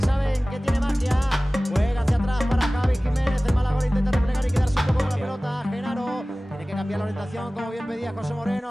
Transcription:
Already playing: A#2 D3 G3 D4
0.03 G1 G2, kick, closed hi-hat
0.25 D3
0.35 closed hi-hat
0.47 G3
0.68 G1 A#3, kick, cross-stick, closed hi-hat
0.75 closed hi-hat
0.82 closed hi-hat
0.89 D4, closed hi-hat
0.95 closed hi-hat
1.00 G2, closed hi-hat
1.06 closed hi-hat
1.11 G1 G2, kick, closed hi-hat
1.22 closed hi-hat
1.32 D3, clap
1.54 G3, cross-stick, closed hi-hat
1.65 closed hi-hat
1.76 G1 G2, kick, closed hi-hat
1.97 D2 D3
2.08 G2, kick, closed hi-hat
2.19 G1 G3
2.40 F#1 A#3, cross-stick, closed hi-hat
2.51 G1, kick
2.62 D4, clap, closed hi-hat
2.73 G2
2.84 A#1 G2, kick
2.95 closed hi-hat
3.06 D3
3.16 closed hi-hat
3.26 G1 G3, cross-stick
3.38 closed hi-hat
3.48 G1 G2, kick, closed hi-hat
3.70 D3
3.80 closed hi-hat
3.92 G3
4.13 G1 A#3, kick, cross-stick, closed hi-hat
4.34 D4, closed hi-hat
4.42 G2, closed hi-hat
4.49 closed hi-hat
4.56 G1 G2, kick, closed hi-hat
4.67 closed hi-hat
4.78 G2 D3, clap
4.89 G2, kick
5.00 G3, cross-stick, closed hi-hat
5.11 closed hi-hat
5.21 G2
5.42 D3
5.65 G3
5.86 A#3
6.07 D4
6.29 G2
6.51 D3
6.72 G3
6.94 G2
7.16 D3
7.37 G3
7.59 A#3
7.80 D4
8.02 G2
8.23 D3
8.46 G3

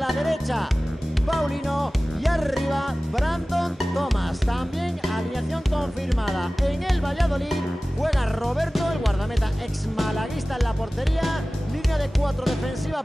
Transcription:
0.09 D#2, cross-stick, closed hi-hat
0.24 closed hi-hat
0.40 D2, closed hi-hat
0.56 closed hi-hat
0.71 D#2, kick, closed hi-hat
0.87 closed hi-hat
1.02 D#2, closed hi-hat
1.17 kick, closed hi-hat
1.33 D#2, cross-stick, closed hi-hat
1.48 closed hi-hat
1.64 D#2, closed hi-hat
1.79 closed hi-hat
1.94 D#2, kick, closed hi-hat
2.10 closed hi-hat
2.25 D#2, kick, closed hi-hat
2.41 closed hi-hat
2.56 D#2, cross-stick, closed hi-hat
2.72 closed hi-hat
2.87 D#2, closed hi-hat
3.03 closed hi-hat
3.18 F2, kick, closed hi-hat
3.34 closed hi-hat
3.49 F2, closed hi-hat
3.65 closed hi-hat
3.80 F2, cross-stick, closed hi-hat
3.96 closed hi-hat
4.11 F2, kick, closed hi-hat
4.26 closed hi-hat
4.42 F2, kick, closed hi-hat
4.58 closed hi-hat
4.73 F2, closed hi-hat
4.88 closed hi-hat
5.04 F2, cross-stick, closed hi-hat
5.19 closed hi-hat
5.35 D#2, closed hi-hat
5.50 closed hi-hat
5.66 F2, kick, closed hi-hat
5.81 closed hi-hat
5.96 F2, closed hi-hat
6.12 kick, closed hi-hat
6.28 F2, cross-stick, closed hi-hat
6.43 closed hi-hat
6.59 F2, kick, closed hi-hat
6.74 closed hi-hat
6.89 F2, kick, closed hi-hat
7.05 closed hi-hat
7.20 F2, kick, closed hi-hat
7.36 closed hi-hat
7.51 F2, cross-stick, closed hi-hat
7.66 closed hi-hat
7.82 F1, closed hi-hat
7.97 closed hi-hat
8.13 G1, kick, closed hi-hat
8.28 closed hi-hat
8.44 G1, closed hi-hat
8.59 closed hi-hat
8.75 G1, snare
8.90 closed hi-hat
9.06 G1, kick, closed hi-hat
9.21 closed hi-hat
9.37 G1, kick, closed hi-hat
9.52 closed hi-hat
9.68 G1, closed hi-hat
9.83 closed hi-hat
9.99 G1, snare
10.14 closed hi-hat
10.29 F1, closed hi-hat
10.45 closed hi-hat
10.61 G1, kick, closed hi-hat
10.76 closed hi-hat
10.91 G1, closed hi-hat
11.07 kick, closed hi-hat
11.22 G1, snare
11.38 closed hi-hat
11.53 G1, closed hi-hat
11.69 closed hi-hat
11.84 G1, kick, closed hi-hat
12.00 closed hi-hat
12.15 G1, kick, closed hi-hat
12.31 closed hi-hat
12.46 G1, snare
12.62 closed hi-hat
12.77 G1, closed hi-hat

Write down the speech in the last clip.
la derecha, Paulino y arriba Brandon Thomas. También alineación confirmada en el Valladolid. Juega Roberto, el guardameta ex malaguista en la portería. Línea de cuatro defensiva